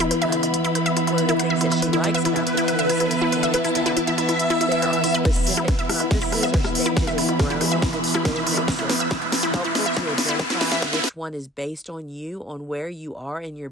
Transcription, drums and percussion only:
0.00 closed hi-hat
0.11 closed hi-hat
0.22 closed hi-hat
0.32 closed hi-hat
0.43 closed hi-hat
0.54 closed hi-hat
0.64 closed hi-hat
0.75 closed hi-hat
0.86 closed hi-hat
0.97 closed hi-hat
1.07 closed hi-hat
1.18 closed hi-hat
1.29 closed hi-hat
1.39 closed hi-hat
1.61 closed hi-hat
1.72 closed hi-hat
1.82 closed hi-hat
1.93 closed hi-hat
2.04 closed hi-hat
2.14 closed hi-hat
2.25 closed hi-hat
2.36 closed hi-hat
2.47 closed hi-hat
2.57 closed hi-hat
2.68 closed hi-hat
2.79 closed hi-hat
2.90 closed hi-hat
3.00 closed hi-hat
3.11 closed hi-hat
3.32 closed hi-hat
3.43 closed hi-hat
3.54 closed hi-hat
3.64 closed hi-hat
3.75 closed hi-hat
3.86 closed hi-hat
3.97 closed hi-hat
4.07 closed hi-hat
4.18 closed hi-hat
4.29 closed hi-hat
4.39 closed hi-hat
4.50 closed hi-hat
4.61 closed hi-hat
4.72 closed hi-hat
4.82 closed hi-hat
4.93 closed hi-hat
5.04 closed hi-hat
5.14 closed hi-hat
5.25 kick, snare, closed hi-hat
5.36 closed hi-hat
5.47 open hi-hat
5.57 cross-stick, closed hi-hat
5.68 kick, snare, closed hi-hat
5.79 closed hi-hat
5.89 cross-stick, open hi-hat
6.00 closed hi-hat
6.11 kick, snare, closed hi-hat
6.22 closed hi-hat
6.32 cross-stick, open hi-hat
6.43 closed hi-hat
6.54 kick, snare, closed hi-hat
6.64 cross-stick
6.75 open hi-hat
6.86 closed hi-hat
6.97 kick, snare, closed hi-hat
7.07 cross-stick, closed hi-hat
7.18 open hi-hat
7.29 closed hi-hat
7.39 kick, cross-stick, snare, closed hi-hat
7.50 closed hi-hat
7.61 open hi-hat
7.72 closed hi-hat
7.82 kick, cross-stick, snare, closed hi-hat
7.93 closed hi-hat
8.04 open hi-hat
8.14 cross-stick
8.25 kick, snare, closed hi-hat
8.47 open hi-hat
8.57 cross-stick, closed hi-hat
8.68 kick, snare, closed hi-hat
8.79 closed hi-hat
8.89 snare, open hi-hat
9.00 closed hi-hat
9.11 kick, snare, closed hi-hat
9.22 closed hi-hat
9.32 snare, open hi-hat
9.43 closed hi-hat
9.54 kick, snare, closed hi-hat
9.64 closed hi-hat
9.75 snare, open hi-hat
9.86 closed hi-hat
9.97 kick, snare, closed hi-hat
10.18 snare, open hi-hat
10.29 closed hi-hat
10.39 kick, snare, closed hi-hat
10.50 snare, closed hi-hat
10.61 snare, open hi-hat
10.72 snare
10.82 kick, snare, closed hi-hat
10.93 snare, closed hi-hat
11.04 snare, open hi-hat

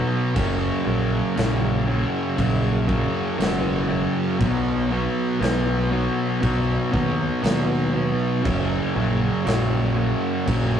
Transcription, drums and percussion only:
0.36 kick, crash
1.37 snare, crash
2.38 kick, crash
2.89 kick
3.40 snare, crash
4.41 kick, crash
5.42 snare, crash
6.43 kick, crash
6.94 kick
7.44 snare, crash
8.45 kick, crash
9.47 snare, crash
10.47 kick, crash

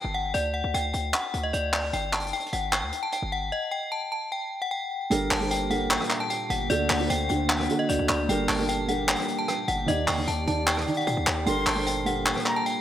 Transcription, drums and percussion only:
0.34 closed hi-hat
0.74 closed hi-hat
0.94 closed hi-hat
1.13 clap, closed hi-hat
1.34 closed hi-hat
1.53 closed hi-hat
1.73 clap, open hi-hat
1.93 closed hi-hat
2.13 clap, closed hi-hat
2.20 closed hi-hat
2.26 closed hi-hat
2.33 closed hi-hat
2.40 closed hi-hat
2.46 closed hi-hat
2.53 closed hi-hat
2.72 clap, closed hi-hat
2.92 closed hi-hat
3.12 closed hi-hat
5.11 closed hi-hat
5.31 clap, open hi-hat
5.51 closed hi-hat
5.70 closed hi-hat
5.91 clap, closed hi-hat
5.97 cross-stick, closed hi-hat
6.04 closed hi-hat
6.10 clap, closed hi-hat
6.30 closed hi-hat
6.50 closed hi-hat
6.70 closed hi-hat
6.90 clap, open hi-hat
7.10 closed hi-hat
7.29 closed hi-hat
7.50 clap, closed hi-hat
7.56 cross-stick, closed hi-hat
7.63 closed hi-hat
7.69 closed hi-hat
7.89 closed hi-hat
8.09 clap, closed hi-hat
8.29 closed hi-hat
8.49 clap, open hi-hat
8.69 closed hi-hat
8.88 closed hi-hat
9.09 clap, closed hi-hat
9.15 cross-stick, closed hi-hat
9.22 closed hi-hat
9.28 closed hi-hat
9.48 cross-stick, closed hi-hat
9.68 closed hi-hat
9.88 closed hi-hat
10.08 clap, open hi-hat
10.28 closed hi-hat
10.47 closed hi-hat
10.67 clap, closed hi-hat
10.74 cross-stick, closed hi-hat
10.81 closed hi-hat
10.87 closed hi-hat
10.94 closed hi-hat
11.00 closed hi-hat
11.07 closed hi-hat
11.27 clap, closed hi-hat
11.47 closed hi-hat
11.67 clap, open hi-hat
11.86 closed hi-hat
12.06 closed hi-hat
12.26 clap, closed hi-hat
12.33 cross-stick, closed hi-hat
12.40 closed hi-hat
12.46 clap, closed hi-hat
12.66 closed hi-hat

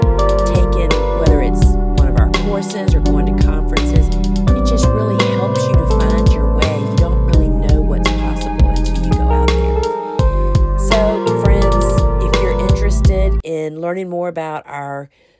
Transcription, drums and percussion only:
0.02 kick
0.19 closed hi-hat
0.29 closed hi-hat
0.39 closed hi-hat
0.47 closed hi-hat
0.55 kick, closed hi-hat
0.91 cross-stick, closed hi-hat
1.26 kick, closed hi-hat
1.62 kick, closed hi-hat
1.98 kick, closed hi-hat
2.18 kick
2.34 cross-stick, closed hi-hat
2.70 closed hi-hat
2.88 kick
3.06 closed hi-hat
3.41 kick, closed hi-hat
3.77 cross-stick, closed hi-hat
3.96 kick
4.12 closed hi-hat
4.24 closed hi-hat
4.36 closed hi-hat
4.48 kick, closed hi-hat
4.83 kick, closed hi-hat
5.19 cross-stick, closed hi-hat
5.56 closed hi-hat
5.74 kick
5.91 closed hi-hat
6.00 closed hi-hat
6.10 closed hi-hat
6.18 closed hi-hat
6.26 kick, closed hi-hat
6.62 cross-stick, closed hi-hat
6.98 kick, closed hi-hat
7.33 kick, closed hi-hat
7.69 kick, closed hi-hat
8.05 cross-stick, closed hi-hat
8.41 closed hi-hat
8.60 kick
8.76 closed hi-hat
8.86 closed hi-hat
8.96 closed hi-hat
9.04 closed hi-hat
9.12 kick, closed hi-hat
9.48 cross-stick, closed hi-hat
9.83 closed hi-hat
10.19 kick, closed hi-hat
10.55 kick, closed hi-hat
10.91 cross-stick, closed hi-hat
11.27 closed hi-hat
11.45 kick
11.62 closed hi-hat
11.72 closed hi-hat
11.81 closed hi-hat
11.90 closed hi-hat
11.98 kick, closed hi-hat
12.34 cross-stick, closed hi-hat
12.69 kick, closed hi-hat
13.05 kick, closed hi-hat

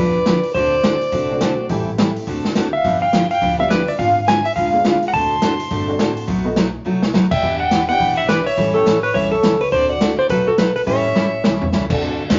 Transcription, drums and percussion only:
0.26 snare, closed hi-hat
0.43 open hi-hat
0.55 kick, open hi-hat
0.84 snare, closed hi-hat
1.01 open hi-hat
1.12 kick, open hi-hat
1.41 snare, closed hi-hat
1.69 kick, open hi-hat
1.98 snare, closed hi-hat
2.16 open hi-hat
2.27 kick, open hi-hat
2.45 snare
2.55 snare, closed hi-hat
2.84 kick, open hi-hat
3.13 snare, closed hi-hat
3.31 open hi-hat
3.42 kick, open hi-hat
3.70 snare, closed hi-hat
3.88 open hi-hat
3.99 kick, open hi-hat
4.28 snare, closed hi-hat
4.45 open hi-hat
4.56 kick, open hi-hat
4.85 snare, closed hi-hat
5.02 open hi-hat
5.13 kick, open hi-hat
5.42 snare, closed hi-hat
5.60 open hi-hat
5.71 kick, open hi-hat
5.99 snare, closed hi-hat
6.17 open hi-hat
6.28 kick, open hi-hat
6.56 snare, closed hi-hat
7.02 snare
7.14 snare
7.31 kick, crash
7.42 kick
7.71 snare, closed hi-hat
7.89 open hi-hat
8.00 kick, open hi-hat
8.29 snare, closed hi-hat
8.47 open hi-hat
8.57 kick, open hi-hat
8.86 snare, closed hi-hat
9.04 open hi-hat
9.15 kick, open hi-hat
9.43 snare, closed hi-hat
9.61 open hi-hat
9.72 kick, open hi-hat
10.01 snare, closed hi-hat
10.29 kick, open hi-hat
10.58 snare, closed hi-hat
10.76 open hi-hat
10.87 kick, open hi-hat
11.15 snare
11.44 snare
11.62 floor tom
11.73 snare
11.90 kick, crash
12.01 kick
12.30 kick, snare, hi-hat pedal, ride

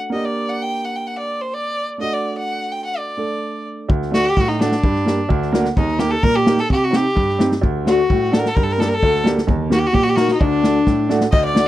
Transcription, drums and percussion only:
3.90 kick
4.02 snare
4.14 snare
4.37 kick, snare
4.50 snare
4.61 snare
4.72 snare
4.83 kick
4.96 snare
5.07 snare
5.30 kick
5.42 snare
5.54 snare
5.65 snare
5.77 kick, snare
5.88 snare
5.99 snare
6.23 kick
6.34 snare
6.47 snare
6.58 snare
6.70 kick
6.93 snare
7.17 kick
7.29 snare
7.40 snare
7.52 snare
7.63 kick
7.87 snare
8.10 kick
8.33 snare
8.46 snare
8.57 kick, snare
8.69 snare
8.81 snare
9.03 kick
9.15 snare
9.26 snare
9.38 snare
9.48 kick
9.71 snare
9.95 kick
10.06 snare
10.17 snare
10.28 snare
10.41 kick
10.64 snare
10.87 kick, snare
11.10 snare
11.21 snare
11.32 kick, crash
11.56 snare

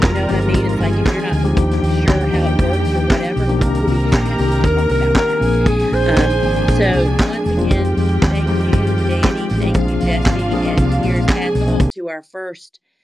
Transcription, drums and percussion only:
0.03 kick, snare, clap
0.15 closed hi-hat
0.28 open hi-hat
0.42 closed hi-hat
0.54 kick, closed hi-hat
0.69 closed hi-hat
0.80 open hi-hat
0.93 closed hi-hat
1.06 kick, snare, clap
1.19 closed hi-hat
1.32 open hi-hat
1.45 closed hi-hat
1.57 kick, closed hi-hat
1.71 snare, closed hi-hat
1.83 open hi-hat
1.95 closed hi-hat
2.08 kick, snare, clap
2.20 closed hi-hat
2.33 open hi-hat
2.47 closed hi-hat
2.59 kick, closed hi-hat
2.73 closed hi-hat
2.85 open hi-hat
2.97 closed hi-hat
3.10 kick, snare, clap
3.24 closed hi-hat
3.37 open hi-hat
3.49 closed hi-hat
3.61 kick, closed hi-hat
3.75 closed hi-hat
3.87 open hi-hat
4.00 closed hi-hat
4.13 kick, snare, clap
4.25 closed hi-hat
4.38 open hi-hat
4.51 closed hi-hat
4.64 kick, closed hi-hat
4.78 closed hi-hat
4.89 open hi-hat
5.02 closed hi-hat
5.15 kick, snare, clap
5.29 closed hi-hat
5.42 open hi-hat
5.54 closed hi-hat
5.66 kick, closed hi-hat
5.79 snare, closed hi-hat
5.93 open hi-hat
6.04 closed hi-hat
6.17 kick, snare, clap
6.30 closed hi-hat
6.42 open hi-hat
6.56 closed hi-hat
6.68 kick, closed hi-hat
6.82 closed hi-hat
6.93 open hi-hat
7.05 closed hi-hat
7.19 kick, snare, clap
7.33 closed hi-hat
7.46 open hi-hat
7.59 closed hi-hat
7.71 kick, closed hi-hat
7.84 closed hi-hat
7.97 open hi-hat
8.09 closed hi-hat
8.22 kick, snare, clap
8.35 closed hi-hat
8.47 open hi-hat
8.61 closed hi-hat
8.73 kick, closed hi-hat
8.87 closed hi-hat
8.98 open hi-hat
9.10 closed hi-hat
9.24 kick, snare, clap
9.37 closed hi-hat
9.49 open hi-hat
9.61 closed hi-hat
9.74 kick, closed hi-hat
9.88 closed hi-hat
10.00 open hi-hat
10.13 closed hi-hat
10.26 kick, snare, clap
10.39 closed hi-hat
10.51 open hi-hat
10.65 closed hi-hat
10.77 kick, closed hi-hat
10.91 closed hi-hat
11.03 open hi-hat
11.15 closed hi-hat
11.29 kick, snare, clap
11.41 closed hi-hat
11.55 open hi-hat
11.67 closed hi-hat
11.80 kick, closed hi-hat

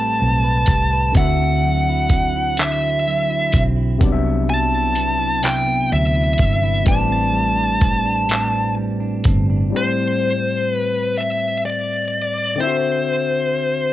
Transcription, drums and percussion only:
0.66 kick, closed hi-hat
1.15 kick, closed hi-hat
2.09 kick, closed hi-hat
2.57 clap, closed hi-hat
3.52 kick, closed hi-hat
4.01 kick, closed hi-hat
4.95 closed hi-hat
5.43 clap, closed hi-hat
6.38 kick, closed hi-hat
6.86 kick, closed hi-hat
7.81 kick, closed hi-hat
8.29 clap, closed hi-hat
9.24 kick, closed hi-hat

